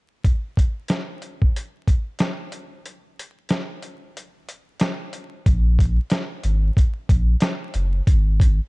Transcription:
0.24 kick, closed hi-hat
0.57 kick, closed hi-hat
0.88 snare, closed hi-hat
1.22 closed hi-hat
1.42 kick
1.56 closed hi-hat
1.88 kick, closed hi-hat
2.19 snare, closed hi-hat
2.52 closed hi-hat
2.86 closed hi-hat
3.19 closed hi-hat
3.49 snare, closed hi-hat
3.82 closed hi-hat
4.17 closed hi-hat
4.49 closed hi-hat
4.80 snare, closed hi-hat
5.13 closed hi-hat
5.46 A#1, kick, closed hi-hat
5.79 kick, closed hi-hat
6.10 snare, closed hi-hat
6.44 G#1, closed hi-hat
6.77 kick, closed hi-hat
7.09 A#1, kick, closed hi-hat
7.41 snare, closed hi-hat
7.74 F#1, closed hi-hat
8.07 G#1, kick, closed hi-hat
8.40 kick, closed hi-hat

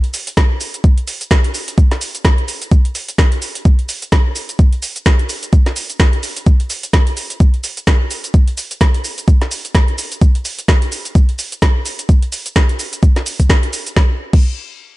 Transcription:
0.04 closed hi-hat
0.14 open hi-hat, shaker
0.27 closed hi-hat, shaker
0.37 kick, snare, shaker
0.61 open hi-hat, shaker
0.74 closed hi-hat, shaker
0.84 kick, shaker
0.98 closed hi-hat
1.07 open hi-hat, shaker
1.21 closed hi-hat, shaker
1.31 kick, snare, shaker
1.44 closed hi-hat
1.54 open hi-hat, shaker
1.68 closed hi-hat, shaker
1.78 kick, shaker
1.91 snare, closed hi-hat
2.01 open hi-hat, shaker
2.15 closed hi-hat, shaker
2.25 kick, snare, shaker
2.38 closed hi-hat
2.48 open hi-hat, shaker
2.62 closed hi-hat, shaker
2.72 kick, shaker
2.85 closed hi-hat
2.95 open hi-hat, shaker
3.09 closed hi-hat, shaker
3.18 kick, snare, shaker
3.32 closed hi-hat
3.42 open hi-hat, shaker
3.55 closed hi-hat, shaker
3.65 kick, shaker
3.79 closed hi-hat
3.89 open hi-hat, shaker
4.02 closed hi-hat, shaker
4.12 kick, snare, shaker
4.36 open hi-hat, shaker
4.49 closed hi-hat, shaker
4.59 kick, shaker
4.73 closed hi-hat
4.82 open hi-hat, shaker
4.96 closed hi-hat, shaker
5.06 kick, snare, shaker
5.19 closed hi-hat
5.29 open hi-hat, shaker
5.43 closed hi-hat, shaker
5.53 kick, shaker
5.66 snare, closed hi-hat
5.76 open hi-hat, shaker
5.90 closed hi-hat, shaker
6.00 kick, snare, shaker
6.13 closed hi-hat
6.23 open hi-hat, shaker
6.37 closed hi-hat, shaker
6.47 kick, shaker
6.60 closed hi-hat
6.70 open hi-hat, shaker
6.83 closed hi-hat, shaker
6.93 kick, snare, shaker
7.07 closed hi-hat
7.17 open hi-hat, shaker
7.30 closed hi-hat, shaker
7.40 kick, shaker
7.54 closed hi-hat
7.64 open hi-hat, shaker
7.77 closed hi-hat, shaker
7.87 kick, snare, shaker
8.11 open hi-hat, shaker
8.24 closed hi-hat, shaker
8.34 kick, shaker
8.48 closed hi-hat
8.58 open hi-hat, shaker
8.71 closed hi-hat, shaker
8.81 kick, snare, shaker
8.94 closed hi-hat
9.04 open hi-hat, shaker
9.18 closed hi-hat, shaker
9.28 kick, shaker
9.41 snare, closed hi-hat
9.51 open hi-hat, shaker
9.65 closed hi-hat, shaker
9.75 kick, snare, shaker
9.88 closed hi-hat
9.98 open hi-hat, shaker
10.12 closed hi-hat, shaker
10.22 kick, shaker
10.35 closed hi-hat
10.45 open hi-hat, shaker
10.59 closed hi-hat, shaker
10.68 kick, snare, shaker
10.82 closed hi-hat
10.92 open hi-hat, shaker
11.05 closed hi-hat, shaker
11.15 kick, shaker
11.29 closed hi-hat
11.39 open hi-hat, shaker
11.52 closed hi-hat, shaker
11.62 kick, snare, shaker
11.86 open hi-hat, shaker
11.99 closed hi-hat, shaker
12.09 kick, shaker
12.22 closed hi-hat
12.32 open hi-hat, shaker
12.46 closed hi-hat, shaker
12.56 kick, snare, shaker
12.69 closed hi-hat
12.79 open hi-hat, shaker
12.93 closed hi-hat, shaker
13.03 kick, shaker
13.16 snare, closed hi-hat
13.26 open hi-hat, shaker
13.40 kick, closed hi-hat, shaker
13.50 kick, snare, shaker
13.63 closed hi-hat
13.73 open hi-hat, shaker
13.87 closed hi-hat, shaker
13.96 kick, snare
14.33 kick, crash

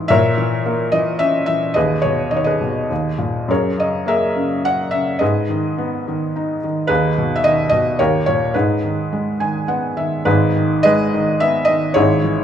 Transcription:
Already playing: G#2 E3 E4 G#4 C#5
0.08 A#2 A#4 C#5 E5
0.37 E3
0.66 A#3
0.92 E3 D#5
1.19 C#4 E5
1.46 E3 E5
1.74 D#2 G#4 B4 D#5
2.02 B2 C#5
2.31 D#3 D#5
2.36 C#5
2.44 G#4 B4 D#5
2.61 B2
2.90 D#2
3.18 A#2
3.48 F#2 G#4 A#4 C#5
3.78 C#3 D#5
4.06 A#3 G#4 A#4 E5
4.36 C#3
4.65 C#4 F#5
4.91 C#3 E5
5.19 G#2 G#4 B4 D#5
5.49 D#3
5.78 B3
6.08 D#3
6.36 D#4
6.64 D#3
6.87 D#2 D#4 G#4 B4
7.18 B2
7.36 E5
7.44 D#3 D#5
7.69 B2 D#5
7.99 D#2 G4 A#4 C#5
8.26 A#2 C#5
8.54 G#2 D#4 G#4 B4
8.84 D#3
9.13 G#3
9.40 D#3 G#5
9.68 B3 F#5
9.97 D#3 E5
10.25 G#1 G#2 D#4 G#4 B4
10.55 D#3
10.83 G#3 G#4 B4 D#5
11.14 D#3
11.40 B3 E5
11.65 D#5
11.70 D#3
11.94 G#1 G#2 E4 G#4 C#5
12.24 E3

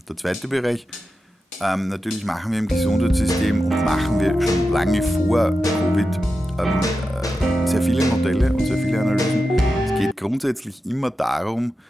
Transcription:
0.34 closed hi-hat
0.93 closed hi-hat
1.52 closed hi-hat
2.11 closed hi-hat
2.69 F2 C4, kick, open hi-hat
3.10 kick
3.28 snare, closed hi-hat
3.71 F3 A3 D#4 G4
3.86 C2 D#4, kick, open hi-hat
4.28 F4
4.46 snare, closed hi-hat
4.87 D#4
5.05 F2, kick, open hi-hat
5.64 F#2 F3 A3 D#4 G4, snare, closed hi-hat
6.23 C2, kick, open hi-hat
6.64 F3 A3 D#4 G4
6.82 snare, closed hi-hat
7.22 snare
7.40 F2 F3 A3 C4 D#4 G4, kick, open hi-hat
8.00 snare, closed hi-hat
8.40 F2, kick
8.58 C3 D#4, kick, open hi-hat
9.00 D#4
9.18 snare, closed hi-hat
9.50 F#4
9.58 F3 A3 D#4 G4, kick, ride
9.76 A2

